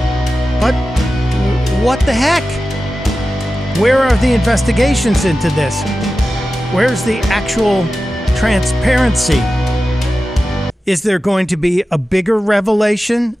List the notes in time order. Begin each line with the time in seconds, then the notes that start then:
Already playing: B1 B2 D#3 F#3 B3 D#4 F#4 B4 D#5
0.27 ride
0.61 F#3 B3 F#4 E5, ride
0.95 B1 B2 F#3 B3 D#4 F#4 B4, kick, snare, ride
1.31 ride
1.49 A4
1.65 B3 D#4 F#4 D#5, ride
2.00 G1 G2 D3 G3 B3 D4 G4 B4 E5, kick, ride
2.36 ride
2.70 G3 B3 D4 G4, ride
3.04 G1 D3 B3 D4 G4 E5, kick, snare, ride
3.08 G2 G3
3.40 ride
3.75 G3 B3 D4 G4 D5, ride
4.09 B1 G2 D3 G3 B3 D4 G4 E5, kick, ride
4.45 ride
4.78 G3 B3 F#5, ride
4.82 D4 G4
5.13 G1 G2 D3 G3 B3 D4 G4 A5, kick, snare, ride
5.50 ride
5.83 G3 B3 D4 G4 G5, snare
6.03 snare
6.16 E1 E2 B2 E3 G3 B3 E4 G4 B4, kick, crash, ride
6.53 ride
6.86 E3 G3 E4 G4, ride
7.21 E1 E2 B2 E3 G3 E4 G4 E5, kick, snare, ride
7.58 ride
7.91 E3 G3 E4 G4 D5, ride
8.25 B1 B2 F#3 B3 D#4 F#4 B4 D#5, kick, ride
8.29 F#4
8.63 ride
8.97 F#3 B3 D#4 F#4, ride
9.30 B1 B2 F#3 B3 D#4 F#4 B4, kick, snare, ride
9.67 ride
10.00 B3 D#4 F#4 D5, ride
10.35 G1 G2 D3 G3 B3 D4 G4 B4, kick, ride